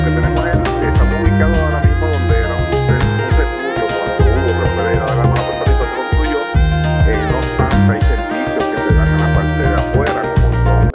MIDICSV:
0, 0, Header, 1, 7, 480
1, 0, Start_track
1, 0, Tempo, 588235
1, 1500, Time_signature, 4, 2, 24, 8
1, 8896, End_track
2, 0, Start_track
2, 0, Title_t, "Muted trumpet"
2, 0, Program_c, 0, 59
2, 0, Note_on_c, 0, 70, 104
2, 561, Note_off_c, 0, 70, 0
2, 780, Note_on_c, 0, 65, 85
2, 1003, Note_off_c, 0, 65, 0
2, 1011, Note_on_c, 0, 67, 92
2, 1463, Note_off_c, 0, 67, 0
2, 1489, Note_on_c, 0, 68, 108
2, 2456, Note_on_c, 0, 72, 113
2, 2469, Note_off_c, 0, 68, 0
2, 2695, Note_on_c, 0, 68, 97
2, 2707, Note_off_c, 0, 72, 0
2, 2936, Note_on_c, 0, 70, 108
2, 2948, Note_off_c, 0, 68, 0
2, 3418, Note_off_c, 0, 70, 0
2, 3425, Note_on_c, 0, 72, 93
2, 3484, Note_on_c, 0, 70, 81
2, 3496, Note_off_c, 0, 72, 0
2, 3561, Note_on_c, 0, 72, 109
2, 3573, Note_off_c, 0, 70, 0
2, 4169, Note_off_c, 0, 72, 0
2, 4392, Note_on_c, 0, 75, 121
2, 4630, Note_on_c, 0, 68, 103
2, 4642, Note_off_c, 0, 75, 0
2, 4864, Note_on_c, 0, 70, 118
2, 4876, Note_off_c, 0, 68, 0
2, 5342, Note_off_c, 0, 70, 0
2, 5349, Note_on_c, 0, 72, 121
2, 5823, Note_on_c, 0, 68, 102
2, 5835, Note_off_c, 0, 72, 0
2, 6301, Note_off_c, 0, 68, 0
2, 6305, Note_on_c, 0, 67, 102
2, 6412, Note_off_c, 0, 67, 0
2, 6544, Note_on_c, 0, 65, 91
2, 6777, Note_on_c, 0, 67, 99
2, 6789, Note_off_c, 0, 65, 0
2, 7012, Note_off_c, 0, 67, 0
2, 7017, Note_on_c, 0, 67, 98
2, 8666, Note_off_c, 0, 67, 0
2, 8896, End_track
3, 0, Start_track
3, 0, Title_t, "String section"
3, 0, Program_c, 1, 48
3, 0, Note_on_c, 1, 51, 86
3, 0, Note_on_c, 1, 63, 86
3, 0, Note_on_c, 1, 65, 85
3, 0, Note_on_c, 1, 73, 80
3, 0, Note_on_c, 1, 79, 70
3, 1496, Note_off_c, 1, 79, 0
3, 1502, Note_off_c, 1, 73, 0
3, 1503, Note_off_c, 1, 51, 0
3, 1513, Note_on_c, 1, 53, 67
3, 1707, Note_on_c, 1, 79, 74
3, 1825, Note_on_c, 1, 68, 78
3, 2281, Note_off_c, 1, 63, 0
3, 2807, Note_on_c, 1, 72, 92
3, 5344, Note_off_c, 1, 68, 0
3, 5344, Note_off_c, 1, 72, 0
3, 5346, Note_off_c, 1, 53, 0
3, 5354, Note_on_c, 1, 51, 72
3, 5639, Note_on_c, 1, 73, 73
3, 5647, Note_on_c, 1, 63, 85
3, 8896, Note_off_c, 1, 51, 0
3, 8896, Note_off_c, 1, 63, 0
3, 8896, Note_off_c, 1, 65, 0
3, 8896, Note_off_c, 1, 73, 0
3, 8896, Note_off_c, 1, 79, 0
3, 8896, End_track
4, 0, Start_track
4, 0, Title_t, "Kora"
4, 0, Program_c, 2, 46
4, 0, Note_on_c, 2, 63, 81
4, 0, Note_on_c, 2, 65, 75
4, 0, Note_on_c, 2, 67, 105
4, 0, Note_on_c, 2, 70, 94
4, 189, Note_off_c, 2, 65, 0
4, 192, Note_on_c, 2, 65, 70
4, 294, Note_off_c, 2, 63, 0
4, 298, Note_on_c, 2, 63, 74
4, 491, Note_off_c, 2, 67, 0
4, 536, Note_on_c, 2, 67, 107
4, 668, Note_off_c, 2, 70, 0
4, 672, Note_on_c, 2, 70, 97
4, 906, Note_off_c, 2, 70, 0
4, 909, Note_on_c, 2, 70, 97
4, 1017, Note_off_c, 2, 65, 0
4, 1020, Note_on_c, 2, 65, 78
4, 1390, Note_off_c, 2, 65, 0
4, 1393, Note_on_c, 2, 65, 77
4, 1496, Note_off_c, 2, 65, 0
4, 1499, Note_on_c, 2, 65, 85
4, 1622, Note_off_c, 2, 63, 0
4, 1688, Note_off_c, 2, 67, 0
4, 1870, Note_off_c, 2, 65, 0
4, 1873, Note_on_c, 2, 65, 69
4, 1948, Note_off_c, 2, 70, 0
4, 1984, Note_on_c, 2, 63, 80
4, 2221, Note_on_c, 2, 68, 97
4, 2358, Note_on_c, 2, 70, 94
4, 2597, Note_off_c, 2, 70, 0
4, 2600, Note_on_c, 2, 70, 105
4, 2703, Note_off_c, 2, 65, 0
4, 2706, Note_on_c, 2, 65, 70
4, 3074, Note_off_c, 2, 65, 0
4, 3077, Note_on_c, 2, 65, 80
4, 3182, Note_off_c, 2, 63, 0
4, 3185, Note_on_c, 2, 63, 74
4, 3335, Note_off_c, 2, 68, 0
4, 3421, Note_on_c, 2, 68, 105
4, 3551, Note_off_c, 2, 70, 0
4, 3554, Note_on_c, 2, 70, 102
4, 3793, Note_off_c, 2, 70, 0
4, 3796, Note_on_c, 2, 70, 98
4, 3900, Note_off_c, 2, 65, 0
4, 3903, Note_on_c, 2, 65, 78
4, 4272, Note_off_c, 2, 65, 0
4, 4276, Note_on_c, 2, 65, 75
4, 4375, Note_off_c, 2, 63, 0
4, 4379, Note_on_c, 2, 63, 86
4, 4534, Note_off_c, 2, 68, 0
4, 4619, Note_on_c, 2, 68, 96
4, 4752, Note_off_c, 2, 70, 0
4, 4755, Note_on_c, 2, 70, 103
4, 4993, Note_off_c, 2, 70, 0
4, 4996, Note_on_c, 2, 70, 102
4, 5099, Note_off_c, 2, 65, 0
4, 5102, Note_on_c, 2, 65, 76
4, 5475, Note_off_c, 2, 65, 0
4, 5478, Note_on_c, 2, 65, 70
4, 5579, Note_off_c, 2, 63, 0
4, 5583, Note_on_c, 2, 63, 75
4, 5732, Note_off_c, 2, 68, 0
4, 5821, Note_on_c, 2, 67, 100
4, 5951, Note_off_c, 2, 70, 0
4, 5954, Note_on_c, 2, 70, 102
4, 6191, Note_off_c, 2, 70, 0
4, 6194, Note_on_c, 2, 70, 99
4, 6297, Note_off_c, 2, 65, 0
4, 6301, Note_on_c, 2, 65, 89
4, 6670, Note_off_c, 2, 65, 0
4, 6673, Note_on_c, 2, 65, 71
4, 6775, Note_off_c, 2, 63, 0
4, 6779, Note_on_c, 2, 63, 86
4, 6973, Note_off_c, 2, 67, 0
4, 7019, Note_on_c, 2, 67, 107
4, 7150, Note_off_c, 2, 70, 0
4, 7153, Note_on_c, 2, 70, 110
4, 7389, Note_off_c, 2, 70, 0
4, 7392, Note_on_c, 2, 70, 104
4, 7496, Note_off_c, 2, 65, 0
4, 7499, Note_on_c, 2, 65, 75
4, 7870, Note_off_c, 2, 65, 0
4, 7874, Note_on_c, 2, 65, 79
4, 7971, Note_off_c, 2, 63, 0
4, 7975, Note_on_c, 2, 63, 71
4, 8171, Note_off_c, 2, 67, 0
4, 8218, Note_on_c, 2, 67, 105
4, 8347, Note_off_c, 2, 70, 0
4, 8350, Note_on_c, 2, 70, 97
4, 8589, Note_off_c, 2, 70, 0
4, 8593, Note_on_c, 2, 70, 99
4, 8692, Note_off_c, 2, 65, 0
4, 8696, Note_on_c, 2, 65, 86
4, 8896, Note_off_c, 2, 63, 0
4, 8896, Note_off_c, 2, 65, 0
4, 8896, Note_off_c, 2, 67, 0
4, 8896, Note_off_c, 2, 70, 0
4, 8896, End_track
5, 0, Start_track
5, 0, Title_t, "Upright bass"
5, 0, Program_c, 3, 32
5, 0, Note_on_c, 3, 39, 96
5, 300, Note_off_c, 3, 39, 0
5, 300, Note_on_c, 3, 34, 78
5, 778, Note_off_c, 3, 34, 0
5, 778, Note_on_c, 3, 43, 82
5, 981, Note_off_c, 3, 43, 0
5, 1021, Note_on_c, 3, 43, 91
5, 1222, Note_off_c, 3, 43, 0
5, 1261, Note_on_c, 3, 39, 81
5, 1462, Note_off_c, 3, 39, 0
5, 1500, Note_on_c, 3, 41, 95
5, 2220, Note_off_c, 3, 41, 0
5, 2220, Note_on_c, 3, 36, 83
5, 2421, Note_off_c, 3, 36, 0
5, 2460, Note_on_c, 3, 44, 85
5, 2570, Note_off_c, 3, 44, 0
5, 3421, Note_on_c, 3, 41, 101
5, 4142, Note_off_c, 3, 41, 0
5, 4142, Note_on_c, 3, 36, 84
5, 4343, Note_off_c, 3, 36, 0
5, 5341, Note_on_c, 3, 39, 93
5, 6063, Note_off_c, 3, 39, 0
5, 6063, Note_on_c, 3, 34, 83
5, 6263, Note_off_c, 3, 34, 0
5, 6300, Note_on_c, 3, 43, 83
5, 6410, Note_off_c, 3, 43, 0
5, 7259, Note_on_c, 3, 39, 95
5, 7978, Note_off_c, 3, 39, 0
5, 7978, Note_on_c, 3, 34, 83
5, 8181, Note_off_c, 3, 34, 0
5, 8458, Note_on_c, 3, 34, 96
5, 8896, Note_off_c, 3, 34, 0
5, 8896, End_track
6, 0, Start_track
6, 0, Title_t, "Cajon"
6, 189, Note_on_c, 9, 36, 88
6, 271, Note_off_c, 9, 36, 0
6, 297, Note_on_c, 9, 38, 77
6, 379, Note_off_c, 9, 38, 0
6, 670, Note_on_c, 9, 38, 57
6, 752, Note_off_c, 9, 38, 0
6, 905, Note_on_c, 9, 38, 65
6, 986, Note_off_c, 9, 38, 0
6, 1870, Note_on_c, 9, 36, 86
6, 1951, Note_off_c, 9, 36, 0
6, 2111, Note_on_c, 9, 36, 86
6, 2193, Note_off_c, 9, 36, 0
6, 2218, Note_on_c, 9, 38, 75
6, 2300, Note_off_c, 9, 38, 0
6, 3069, Note_on_c, 9, 38, 73
6, 3150, Note_off_c, 9, 38, 0
6, 3176, Note_on_c, 9, 38, 60
6, 3258, Note_off_c, 9, 38, 0
6, 3315, Note_on_c, 9, 38, 73
6, 3397, Note_off_c, 9, 38, 0
6, 3794, Note_on_c, 9, 36, 81
6, 3875, Note_off_c, 9, 36, 0
6, 4027, Note_on_c, 9, 36, 79
6, 4109, Note_off_c, 9, 36, 0
6, 4136, Note_on_c, 9, 38, 69
6, 4218, Note_off_c, 9, 38, 0
6, 4511, Note_on_c, 9, 38, 63
6, 4593, Note_off_c, 9, 38, 0
6, 4743, Note_on_c, 9, 38, 69
6, 4825, Note_off_c, 9, 38, 0
6, 5714, Note_on_c, 9, 36, 94
6, 5795, Note_off_c, 9, 36, 0
6, 5954, Note_on_c, 9, 36, 91
6, 6035, Note_off_c, 9, 36, 0
6, 6059, Note_on_c, 9, 38, 81
6, 6141, Note_off_c, 9, 38, 0
6, 6908, Note_on_c, 9, 38, 70
6, 6989, Note_off_c, 9, 38, 0
6, 7014, Note_on_c, 9, 38, 58
6, 7095, Note_off_c, 9, 38, 0
6, 7157, Note_on_c, 9, 38, 68
6, 7238, Note_off_c, 9, 38, 0
6, 7396, Note_on_c, 9, 38, 35
6, 7477, Note_off_c, 9, 38, 0
6, 7625, Note_on_c, 9, 36, 90
6, 7707, Note_off_c, 9, 36, 0
6, 7863, Note_on_c, 9, 36, 80
6, 7944, Note_off_c, 9, 36, 0
6, 7979, Note_on_c, 9, 38, 85
6, 8060, Note_off_c, 9, 38, 0
6, 8358, Note_on_c, 9, 38, 65
6, 8440, Note_off_c, 9, 38, 0
6, 8586, Note_on_c, 9, 38, 71
6, 8668, Note_off_c, 9, 38, 0
6, 8896, End_track
7, 0, Start_track
7, 0, Title_t, "Drums"
7, 62, Note_on_c, 9, 82, 48
7, 143, Note_off_c, 9, 82, 0
7, 195, Note_on_c, 9, 82, 31
7, 276, Note_off_c, 9, 82, 0
7, 298, Note_on_c, 9, 46, 85
7, 300, Note_on_c, 9, 82, 74
7, 379, Note_off_c, 9, 46, 0
7, 381, Note_off_c, 9, 82, 0
7, 433, Note_on_c, 9, 64, 70
7, 435, Note_on_c, 9, 82, 31
7, 514, Note_off_c, 9, 64, 0
7, 516, Note_off_c, 9, 82, 0
7, 539, Note_on_c, 9, 39, 78
7, 541, Note_on_c, 9, 82, 48
7, 621, Note_off_c, 9, 39, 0
7, 623, Note_off_c, 9, 82, 0
7, 778, Note_on_c, 9, 46, 84
7, 779, Note_on_c, 9, 36, 111
7, 780, Note_on_c, 9, 82, 78
7, 860, Note_off_c, 9, 46, 0
7, 861, Note_off_c, 9, 36, 0
7, 862, Note_off_c, 9, 82, 0
7, 915, Note_on_c, 9, 82, 38
7, 996, Note_off_c, 9, 82, 0
7, 1020, Note_on_c, 9, 82, 47
7, 1101, Note_off_c, 9, 82, 0
7, 1152, Note_on_c, 9, 82, 29
7, 1153, Note_on_c, 9, 36, 64
7, 1234, Note_off_c, 9, 36, 0
7, 1234, Note_off_c, 9, 82, 0
7, 1258, Note_on_c, 9, 46, 87
7, 1260, Note_on_c, 9, 82, 87
7, 1340, Note_off_c, 9, 46, 0
7, 1342, Note_off_c, 9, 82, 0
7, 1395, Note_on_c, 9, 82, 35
7, 1477, Note_off_c, 9, 82, 0
7, 1500, Note_on_c, 9, 36, 121
7, 1504, Note_on_c, 9, 82, 43
7, 1581, Note_off_c, 9, 36, 0
7, 1586, Note_off_c, 9, 82, 0
7, 1741, Note_on_c, 9, 46, 88
7, 1743, Note_on_c, 9, 82, 77
7, 1822, Note_off_c, 9, 46, 0
7, 1824, Note_off_c, 9, 82, 0
7, 1873, Note_on_c, 9, 36, 68
7, 1878, Note_on_c, 9, 82, 36
7, 1955, Note_off_c, 9, 36, 0
7, 1960, Note_off_c, 9, 82, 0
7, 1983, Note_on_c, 9, 82, 48
7, 2064, Note_off_c, 9, 82, 0
7, 2118, Note_on_c, 9, 82, 29
7, 2199, Note_off_c, 9, 82, 0
7, 2222, Note_on_c, 9, 46, 91
7, 2224, Note_on_c, 9, 82, 77
7, 2303, Note_off_c, 9, 46, 0
7, 2305, Note_off_c, 9, 82, 0
7, 2354, Note_on_c, 9, 64, 77
7, 2356, Note_on_c, 9, 82, 31
7, 2436, Note_off_c, 9, 64, 0
7, 2438, Note_off_c, 9, 82, 0
7, 2459, Note_on_c, 9, 39, 78
7, 2461, Note_on_c, 9, 82, 46
7, 2541, Note_off_c, 9, 39, 0
7, 2543, Note_off_c, 9, 82, 0
7, 2699, Note_on_c, 9, 36, 98
7, 2702, Note_on_c, 9, 46, 83
7, 2704, Note_on_c, 9, 82, 71
7, 2781, Note_off_c, 9, 36, 0
7, 2783, Note_off_c, 9, 46, 0
7, 2785, Note_off_c, 9, 82, 0
7, 2835, Note_on_c, 9, 82, 37
7, 2916, Note_off_c, 9, 82, 0
7, 2939, Note_on_c, 9, 82, 45
7, 3021, Note_off_c, 9, 82, 0
7, 3073, Note_on_c, 9, 82, 32
7, 3154, Note_off_c, 9, 82, 0
7, 3176, Note_on_c, 9, 46, 91
7, 3178, Note_on_c, 9, 82, 80
7, 3258, Note_off_c, 9, 46, 0
7, 3260, Note_off_c, 9, 82, 0
7, 3314, Note_on_c, 9, 82, 35
7, 3395, Note_off_c, 9, 82, 0
7, 3420, Note_on_c, 9, 36, 110
7, 3420, Note_on_c, 9, 82, 41
7, 3501, Note_off_c, 9, 36, 0
7, 3501, Note_off_c, 9, 82, 0
7, 3658, Note_on_c, 9, 46, 84
7, 3660, Note_on_c, 9, 82, 69
7, 3739, Note_off_c, 9, 46, 0
7, 3741, Note_off_c, 9, 82, 0
7, 3795, Note_on_c, 9, 82, 33
7, 3876, Note_off_c, 9, 82, 0
7, 3902, Note_on_c, 9, 82, 44
7, 3984, Note_off_c, 9, 82, 0
7, 4038, Note_on_c, 9, 82, 30
7, 4120, Note_off_c, 9, 82, 0
7, 4142, Note_on_c, 9, 46, 83
7, 4144, Note_on_c, 9, 82, 78
7, 4224, Note_off_c, 9, 46, 0
7, 4226, Note_off_c, 9, 82, 0
7, 4276, Note_on_c, 9, 64, 81
7, 4278, Note_on_c, 9, 82, 32
7, 4357, Note_off_c, 9, 64, 0
7, 4359, Note_off_c, 9, 82, 0
7, 4381, Note_on_c, 9, 39, 76
7, 4383, Note_on_c, 9, 82, 47
7, 4462, Note_off_c, 9, 39, 0
7, 4464, Note_off_c, 9, 82, 0
7, 4620, Note_on_c, 9, 36, 93
7, 4620, Note_on_c, 9, 46, 79
7, 4622, Note_on_c, 9, 82, 73
7, 4701, Note_off_c, 9, 36, 0
7, 4701, Note_off_c, 9, 46, 0
7, 4703, Note_off_c, 9, 82, 0
7, 4756, Note_on_c, 9, 82, 34
7, 4838, Note_off_c, 9, 82, 0
7, 4860, Note_on_c, 9, 82, 44
7, 4941, Note_off_c, 9, 82, 0
7, 4994, Note_on_c, 9, 36, 61
7, 4994, Note_on_c, 9, 82, 29
7, 5075, Note_off_c, 9, 82, 0
7, 5076, Note_off_c, 9, 36, 0
7, 5097, Note_on_c, 9, 46, 86
7, 5099, Note_on_c, 9, 82, 72
7, 5179, Note_off_c, 9, 46, 0
7, 5181, Note_off_c, 9, 82, 0
7, 5233, Note_on_c, 9, 82, 32
7, 5315, Note_off_c, 9, 82, 0
7, 5340, Note_on_c, 9, 36, 110
7, 5340, Note_on_c, 9, 82, 42
7, 5422, Note_off_c, 9, 36, 0
7, 5422, Note_off_c, 9, 82, 0
7, 5579, Note_on_c, 9, 46, 92
7, 5581, Note_on_c, 9, 82, 72
7, 5660, Note_off_c, 9, 46, 0
7, 5662, Note_off_c, 9, 82, 0
7, 5712, Note_on_c, 9, 82, 35
7, 5714, Note_on_c, 9, 36, 64
7, 5794, Note_off_c, 9, 82, 0
7, 5796, Note_off_c, 9, 36, 0
7, 5817, Note_on_c, 9, 82, 44
7, 5899, Note_off_c, 9, 82, 0
7, 5953, Note_on_c, 9, 82, 29
7, 6034, Note_off_c, 9, 82, 0
7, 6057, Note_on_c, 9, 46, 96
7, 6059, Note_on_c, 9, 82, 74
7, 6138, Note_off_c, 9, 46, 0
7, 6140, Note_off_c, 9, 82, 0
7, 6191, Note_on_c, 9, 64, 81
7, 6193, Note_on_c, 9, 82, 32
7, 6273, Note_off_c, 9, 64, 0
7, 6275, Note_off_c, 9, 82, 0
7, 6298, Note_on_c, 9, 39, 80
7, 6300, Note_on_c, 9, 82, 45
7, 6379, Note_off_c, 9, 39, 0
7, 6381, Note_off_c, 9, 82, 0
7, 6536, Note_on_c, 9, 46, 94
7, 6538, Note_on_c, 9, 82, 71
7, 6539, Note_on_c, 9, 36, 99
7, 6618, Note_off_c, 9, 46, 0
7, 6620, Note_off_c, 9, 36, 0
7, 6620, Note_off_c, 9, 82, 0
7, 6673, Note_on_c, 9, 82, 33
7, 6755, Note_off_c, 9, 82, 0
7, 6780, Note_on_c, 9, 82, 39
7, 6861, Note_off_c, 9, 82, 0
7, 6914, Note_on_c, 9, 82, 29
7, 6996, Note_off_c, 9, 82, 0
7, 7018, Note_on_c, 9, 46, 95
7, 7020, Note_on_c, 9, 82, 77
7, 7100, Note_off_c, 9, 46, 0
7, 7102, Note_off_c, 9, 82, 0
7, 7153, Note_on_c, 9, 82, 32
7, 7234, Note_off_c, 9, 82, 0
7, 7258, Note_on_c, 9, 36, 106
7, 7261, Note_on_c, 9, 82, 39
7, 7340, Note_off_c, 9, 36, 0
7, 7342, Note_off_c, 9, 82, 0
7, 7393, Note_on_c, 9, 82, 29
7, 7475, Note_off_c, 9, 82, 0
7, 7496, Note_on_c, 9, 46, 90
7, 7498, Note_on_c, 9, 82, 70
7, 7577, Note_off_c, 9, 46, 0
7, 7579, Note_off_c, 9, 82, 0
7, 7634, Note_on_c, 9, 82, 36
7, 7716, Note_off_c, 9, 82, 0
7, 7740, Note_on_c, 9, 82, 44
7, 7821, Note_off_c, 9, 82, 0
7, 7873, Note_on_c, 9, 82, 31
7, 7954, Note_off_c, 9, 82, 0
7, 7978, Note_on_c, 9, 46, 93
7, 7980, Note_on_c, 9, 82, 74
7, 8059, Note_off_c, 9, 46, 0
7, 8061, Note_off_c, 9, 82, 0
7, 8111, Note_on_c, 9, 64, 85
7, 8113, Note_on_c, 9, 82, 32
7, 8193, Note_off_c, 9, 64, 0
7, 8195, Note_off_c, 9, 82, 0
7, 8220, Note_on_c, 9, 39, 78
7, 8222, Note_on_c, 9, 82, 44
7, 8301, Note_off_c, 9, 39, 0
7, 8303, Note_off_c, 9, 82, 0
7, 8457, Note_on_c, 9, 46, 92
7, 8458, Note_on_c, 9, 36, 98
7, 8459, Note_on_c, 9, 82, 74
7, 8539, Note_off_c, 9, 46, 0
7, 8540, Note_off_c, 9, 36, 0
7, 8541, Note_off_c, 9, 82, 0
7, 8595, Note_on_c, 9, 82, 34
7, 8676, Note_off_c, 9, 82, 0
7, 8704, Note_on_c, 9, 82, 42
7, 8786, Note_off_c, 9, 82, 0
7, 8833, Note_on_c, 9, 36, 62
7, 8834, Note_on_c, 9, 64, 60
7, 8836, Note_on_c, 9, 82, 28
7, 8896, Note_off_c, 9, 36, 0
7, 8896, Note_off_c, 9, 64, 0
7, 8896, Note_off_c, 9, 82, 0
7, 8896, End_track
0, 0, End_of_file